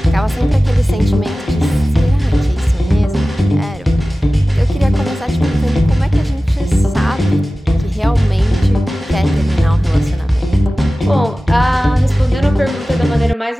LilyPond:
<<
  \new Staff \with { instrumentName = "Clean electric guitar" } { \clef bass \time 4/4 \key c \mixolydian \tempo 4 = 126 e8 r16 d8 r8 f8 g8 r16 f16 d8 r16 | e8 r16 d8 r8 f8 g8 r16 f16 d8 r16 | e8 r16 d8 r8 f8 g8 r16 f16 d8 r16 | e8 r16 d8 r8 f8 g8 r16 f16 d8 r16 |
e8 r16 d8 r8 f8 g8 r16 f16 d8 r16 | e8 r16 d8 r8 f8 g8 r16 f16 d8 r16 | e8 r16 d8 r8 f8 g8 r16 f16 d8 r16 | }
  \new Staff \with { instrumentName = "Fingered electric bass" } { \clef bass \time 4/4 \key c \mixolydian f,,8 r8 g,,4 g,8 r8 e,16 r16 d,8 | g,,4 c,4 g,16 r16 d,16 r16 g,8 r8 | f,,8 r8 g,,4 g,8 r8 e,16 r16 d,8 | g,,4 c,4 g,16 r16 d,16 r16 g,8 r8 |
f,,8 r8 g,,4 g,8 r8 e,16 r16 d,8 | g,,4 c,4 g,16 r16 d,16 r16 g,8 r8 | f,,8 r8 g,,4 g,8 r8 e,16 r16 d,8 | }
  \new DrumStaff \with { instrumentName = "Drums" } \drummode { \time 4/4 <hh bd>16 bd16 <hh sn>16 bd16 hh16 <hh sn>16 <hho bd>16 hh16 <hh bd>16 hh16 <hh sn>16 <hh sn>16 hh16 <hh sn>16 hho16 hh16 | <hh bd sn>16 <hh bd>16 <hh sn>16 <hh bd sn>16 hh16 <hh sn>16 <hho bd>8 <hh bd>8 <hh sn>16 sn16 hh16 hh16 hh16 hh16 | <hh bd>16 <bd sn>16 hh16 bd16 hh16 <hh sn>16 <hho bd>16 hh16 <hh bd>16 <hh sn>16 <hh sn>16 hh16 hh16 <hh sn>16 hho16 <hh sn>16 | <hh bd>16 <hh bd sn>16 hh16 <hh bd sn>16 hh16 hh16 <hho bd>8 <hh bd>8 <hh sn>16 sn16 <hh sn>16 hh16 hh16 hh16 |
<hh bd>16 bd16 hh16 bd16 <hh sn>16 hh16 <hho bd sn>16 <hh sn>16 <hh bd>16 hh16 <hh sn>16 <hh sn>16 hh16 <hh sn>16 hho16 <hh sn>16 | <hh bd>16 <hh bd>16 <hh sn>16 <hh bd sn>16 hh16 hh16 <hho bd>8 <hh bd>8 <hh sn>8 hh16 hh16 hh16 hh16 | <hh bd>16 <bd sn>16 <hh sn>16 bd16 hh16 <hh sn>16 <hho bd>16 hh16 <hh bd>16 hh16 <hh sn>16 <hh sn>16 <hh sn>16 <hh sn>16 hho16 hh16 | }
>>